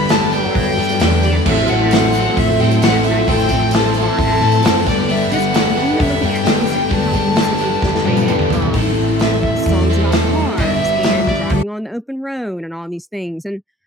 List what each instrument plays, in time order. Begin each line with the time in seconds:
Already playing: fingered electric bass G1, tonewheel organ G4 A4 D5 B5, steel-string acoustic guitar B4, fiddle B5
0.08 steel-string acoustic guitar G3 D4 A4 B4, overdriven electric guitar B3 G4, reed electric piano G4 A4 B4 D5, fiddle A5, snare, open hi-hat, tambourine
0.21 steel-string acoustic guitar D4 A4 B4, tambourine
0.31 overdriven electric guitar G3 B3 D4 G4, reed electric piano G4 A4 B4 D5, fiddle G5, tambourine
0.43 steel-string acoustic guitar D4 A4 B4, tambourine
0.55 fingered electric bass G1, reed electric piano G4 A4 B4 E5, kick, open hi-hat
0.65 steel-string acoustic guitar D4 A4 B4, tambourine
0.77 fingered electric bass G2, steel-string acoustic guitar G3 D4 A4 B4, overdriven electric guitar B3 G4, tambourine
0.89 tambourine
0.99 fingered electric bass E2, overdriven electric guitar G2 D3 B3 G4, steel-string acoustic guitar G3 D4 A4 B4, reed electric piano G4 A4 B4 D5, snare, open hi-hat, tambourine
1.13 tambourine
1.23 steel-string acoustic guitar G3 D4 A4, fiddle D5, tambourine
1.27 steel-string acoustic guitar B4
1.34 steel-string acoustic guitar A4 B4, tambourine
1.38 steel-string acoustic guitar D4
1.45 fingered electric bass A1, steel-string acoustic guitar A2 E3 A3 C4 A4 C5, reed electric piano E4 A4 C5 E5, overdriven electric guitar E4, tonewheel organ C5 E5 C6, fiddle E5, kick, tambourine, crash
1.57 tambourine
1.68 fingered electric bass A1, steel-string acoustic guitar A3 C4 A4, overdriven electric guitar E4, fiddle F#5, tambourine
1.72 steel-string acoustic guitar C5
1.91 steel-string acoustic guitar A2 E3 A3 C4 A4 C5, reed electric piano E4 A4 C5 E5, overdriven electric guitar E4, snare, open hi-hat, tambourine
2.03 steel-string acoustic guitar A3 C4 A4 C5
2.13 overdriven electric guitar C4 E4 A4, reed electric piano E4 A4 C5 E5, tambourine
2.24 steel-string acoustic guitar C4 A4 C5
2.29 steel-string acoustic guitar A3
2.37 fingered electric bass A1, reed electric piano E4 A4 C5 E5, fiddle E5, kick, open hi-hat
2.48 steel-string acoustic guitar A3 C4 A4 C5, tambourine
2.58 fingered electric bass A2, steel-string acoustic guitar A3 C4 A4, overdriven electric guitar E4, fiddle G5
2.62 steel-string acoustic guitar C5
2.71 tambourine
2.81 fingered electric bass A1, steel-string acoustic guitar A2 E3 A3 C4 A4 C5, reed electric piano E4 A4 C5 E5, overdriven electric guitar E4, fiddle F#5, snare, open hi-hat, tambourine
3.04 steel-string acoustic guitar A3 C4 A4, fiddle E5, tambourine
3.08 steel-string acoustic guitar C5
3.15 steel-string acoustic guitar C4 A4 C5, tambourine
3.19 steel-string acoustic guitar A3
3.27 fingered electric bass A1, steel-string acoustic guitar A2 E3 A3 C4 A4 C5, reed electric piano E4 A4 C5 E5, overdriven electric guitar E4, fiddle G5, kick, open hi-hat, tambourine
3.38 tambourine
3.49 fingered electric bass A1, steel-string acoustic guitar A3 C4 A4, overdriven electric guitar E4, kick, tambourine
3.53 steel-string acoustic guitar C5
3.71 steel-string acoustic guitar A2 E3, reed electric piano E4 A4 C5 E5, overdriven electric guitar E4, fiddle A5, snare, open hi-hat, tambourine
3.75 steel-string acoustic guitar A3 C4 A4 C5
3.85 steel-string acoustic guitar A3 C4 A4 C5
3.94 reed electric piano E4 A4 C5 E5, overdriven electric guitar A4, fiddle A5, tambourine
3.98 overdriven electric guitar C4 E4
4.06 steel-string acoustic guitar A3 C4 A4 C5
4.17 fingered electric bass A1, reed electric piano E4 A4 C5 E5, kick, open hi-hat
4.29 steel-string acoustic guitar A3 C4 A4 C5, tambourine
4.41 fingered electric bass A2, steel-string acoustic guitar A3 C4 A4, overdriven electric guitar E4, tambourine
4.45 steel-string acoustic guitar C5
4.52 tambourine
4.62 fingered electric bass F#1, steel-string acoustic guitar A2 E3 A3 C4 A4, reed electric piano E4 A4 C5 F#5, overdriven electric guitar E4, open hi-hat, tambourine
4.66 steel-string acoustic guitar C5, snare
4.86 fingered electric bass G1, overdriven electric guitar G2 D3 B3 G4, steel-string acoustic guitar G3 D4 A4, reed electric piano G4 A4 B4 D5, tonewheel organ G4 D5 A5 B5, fiddle D5, kick, tambourine
4.90 steel-string acoustic guitar B4
4.98 steel-string acoustic guitar D4 A4 B4, tambourine
5.09 overdriven electric guitar G2 D3 B3 G4, steel-string acoustic guitar G3 D4 A4, fiddle E5, open hi-hat, tambourine
5.13 steel-string acoustic guitar B4
5.21 tambourine
5.31 fingered electric bass G1, steel-string acoustic guitar G3 D4 A4 B4, overdriven electric guitar B3 G4, fiddle F#5, tambourine
5.53 steel-string acoustic guitar G3 D4 A4, overdriven electric guitar B3 G4, reed electric piano G4 A4 B4 D5, snare, open hi-hat, tambourine
5.58 steel-string acoustic guitar B4
5.68 steel-string acoustic guitar D4 A4 B4
5.76 overdriven electric guitar G3 B3 D4 G4, reed electric piano G4 A4 B4 E5
5.90 steel-string acoustic guitar D4 A4 B4
5.98 fingered electric bass G1, reed electric piano G4 A4 B4 D5, fiddle E5, kick, open hi-hat
6.12 steel-string acoustic guitar A4 B4, tambourine
6.17 steel-string acoustic guitar D4
6.22 fingered electric bass G2, steel-string acoustic guitar G3 D4, overdriven electric guitar B3 G4, fiddle G5, tambourine
6.27 steel-string acoustic guitar A4 B4
6.35 tambourine
6.43 fingered electric bass G1, overdriven electric guitar G2 D3 B3 G4, steel-string acoustic guitar G3 D4, reed electric piano G4 A4 B4 D5, snare, open hi-hat
6.47 steel-string acoustic guitar A4 B4, tambourine
6.67 steel-string acoustic guitar G3 D4, tonewheel organ G5, fiddle G5, tambourine
6.71 steel-string acoustic guitar A4 B4
6.79 steel-string acoustic guitar A4 B4, tambourine
6.83 steel-string acoustic guitar D4
6.89 fingered electric bass G1, overdriven electric guitar G2 D3 B3 G4, steel-string acoustic guitar G3 D4 A4, reed electric piano G4 A4 B4 D5, kick, open hi-hat, tambourine
6.93 steel-string acoustic guitar B4, fiddle A5
7.02 tambourine
7.13 fingered electric bass G1, steel-string acoustic guitar G3 D4 A4, overdriven electric guitar B3 G4, kick, tambourine
7.18 steel-string acoustic guitar B4
7.25 tambourine
7.36 steel-string acoustic guitar G3 D4 A4 B4, overdriven electric guitar B3 G4, reed electric piano G4 A4 B4 D5, snare, open hi-hat, tambourine
7.48 steel-string acoustic guitar A4 B4, tambourine
7.53 steel-string acoustic guitar D4
7.58 overdriven electric guitar G3 B3 D4 G4, reed electric piano G4 A4 B4 D5, tambourine
7.71 steel-string acoustic guitar A4 B4, tambourine
7.76 steel-string acoustic guitar D4
7.81 fingered electric bass G1, reed electric piano G4 A4 B4 D5, kick, snare, tambourine
7.95 steel-string acoustic guitar D4 A4 B4, snare
8.04 fingered electric bass G2, steel-string acoustic guitar G3 D4 A4, overdriven electric guitar B3 G4, high tom, tambourine
8.09 steel-string acoustic guitar B4
8.17 high tom, tambourine
8.28 fingered electric bass G1, overdriven electric guitar G2 D3 B3 G4, steel-string acoustic guitar G3 D4 A4 B4, reed electric piano G4 A4 B4 D5, mid tom, tambourine
8.39 mid tom, tambourine
8.49 steel-string acoustic guitar G3 D4 A4 B4, floor tom, tambourine
8.61 steel-string acoustic guitar D4 A4 B4, floor tom, tambourine
8.73 fingered electric bass A1, steel-string acoustic guitar A2 E3 G3 C4 E4 A4, tonewheel organ G4 E5 A5 C6, kick, open hi-hat
8.97 fingered electric bass A1
9.08 steel-string acoustic guitar C4 E4 A4
9.12 steel-string acoustic guitar G3
9.19 steel-string acoustic guitar A2 E3 G3 C4 E4 A4, fiddle E5, snare, open hi-hat, tambourine
9.43 steel-string acoustic guitar G3 C4 E4, fiddle E5, kick
9.47 steel-string acoustic guitar A4
9.55 steel-string acoustic guitar G3 C4 E4 A4
9.66 fingered electric bass E2, fiddle D5, kick, open hi-hat
9.78 steel-string acoustic guitar G3 C4 E4 A4
9.90 overdriven electric guitar A2 E3, steel-string acoustic guitar G3 C4 E4 A4, fiddle C5
10.11 steel-string acoustic guitar A2 E3 G3 C4 E4 A4, fiddle A4, snare, open hi-hat, tambourine
10.24 steel-string acoustic guitar G3 C4 E4 A4
10.36 steel-string acoustic guitar G3 C4 E4 A4
10.56 fingered electric bass G1, overdriven electric guitar G2 D3 B3, steel-string acoustic guitar G3 D4, tonewheel organ G4 D5 B5 D6, fiddle E5, kick, open hi-hat
10.60 steel-string acoustic guitar G4 B4
10.82 fingered electric bass G1
10.93 steel-string acoustic guitar D4 G4 B4
11.03 steel-string acoustic guitar G3 D4 G4 B4, snare, open hi-hat, tambourine
11.27 steel-string acoustic guitar G3 D4 G4, fiddle D5, kick
11.32 steel-string acoustic guitar B4
11.50 fingered electric bass D2, fiddle A4, kick, open hi-hat